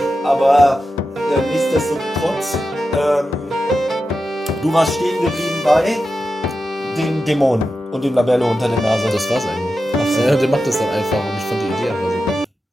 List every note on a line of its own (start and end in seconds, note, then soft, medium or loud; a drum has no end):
0.00 0.58 G2 medium
0.00 0.38 A#3 medium
0.00 0.59 A#4 medium
0.39 0.57 C4 medium
0.58 5.27 G2 medium
0.58 frame drum medium
0.78 frame drum soft
0.98 frame drum medium
1.16 1.35 A#3 medium
1.16 1.40 A#4 medium
1.16 frame drum soft
1.36 1.75 C4 medium
1.36 1.79 C5 loud
1.36 frame drum medium
1.75 1.95 A#3 medium
1.75 1.96 A#4 medium
1.75 frame drum medium
1.95 2.36 A3 medium
1.95 2.38 A4 medium
1.95 frame drum soft
2.16 frame drum medium
2.33 2.54 G3 medium
2.33 2.74 G4 medium
2.33 frame drum soft
2.53 2.72 A3 medium
2.53 frame drum medium
2.72 2.91 A#3 medium
2.72 2.92 A#4 medium
2.93 frame drum medium
3.13 frame drum soft
3.33 frame drum medium
3.51 3.69 A#3 medium
3.51 3.71 A#4 loud
3.51 frame drum soft
3.69 3.90 C4 medium
3.69 3.89 C5 loud
3.69 frame drum medium
3.89 4.10 A3 medium
3.89 3.98 A4 medium
4.09 4.84 G3 medium
4.09 4.64 G4 medium
4.09 frame drum medium
4.49 frame drum medium
4.67 4.89 A4 medium
4.67 frame drum soft
4.87 5.28 A#4 medium
4.87 frame drum medium
5.26 9.95 G2 medium
5.26 5.65 D5 loud
5.26 frame drum medium
5.46 frame drum soft
5.66 5.83 C5 medium
5.84 6.06 A#4 medium
5.84 frame drum medium
6.04 6.45 A4 medium
6.04 frame drum soft
6.24 frame drum soft
6.43 7.41 G4 medium
6.43 frame drum medium
6.64 frame drum soft
7.02 frame drum medium
7.23 frame drum soft
7.42 frame drum soft
7.61 frame drum medium
7.80 frame drum soft
8.19 frame drum medium
8.38 8.58 A4 medium
8.38 frame drum soft
8.58 8.79 A#4 medium
8.58 frame drum soft
8.77 9.09 D5 loud
8.77 frame drum medium
8.98 frame drum soft
9.07 9.19 C5 medium
9.17 9.37 D5 loud
9.35 9.58 A4 medium
9.35 frame drum medium
9.55 9.78 A#4 medium
9.55 frame drum soft
9.77 9.95 C5 medium
9.94 12.44 G2 medium
9.94 10.13 D4 medium
9.94 10.31 D5 loud
9.94 frame drum medium
10.13 10.34 D4 medium
10.13 frame drum soft
10.33 10.53 C4 medium
10.33 10.53 C5 medium
10.53 10.73 A#3 medium
10.53 10.71 A#4 medium
10.53 frame drum medium
10.72 11.13 A3 medium
10.72 11.13 A4 medium
10.72 frame drum soft
10.92 frame drum soft
11.12 11.73 G3 medium
11.12 11.70 G4 loud
11.12 frame drum medium
11.69 11.89 A3 medium
11.69 11.84 A4 medium
11.69 frame drum medium
11.83 11.92 C5 medium
11.89 12.30 A#3 medium
11.89 12.30 A#4 loud
11.89 frame drum soft
12.08 frame drum soft
12.27 12.44 D4 medium
12.27 12.44 D5 loud
12.27 frame drum medium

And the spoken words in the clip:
Aber äh, nichtsdestotrotz, ähm, du warst stehen geblieben bei dem Dämon und dem Labello unter der Nase. Das war's eigentlich. Ach so. Äh, der macht das dann einfach und ich fand die Idee einfach so gut.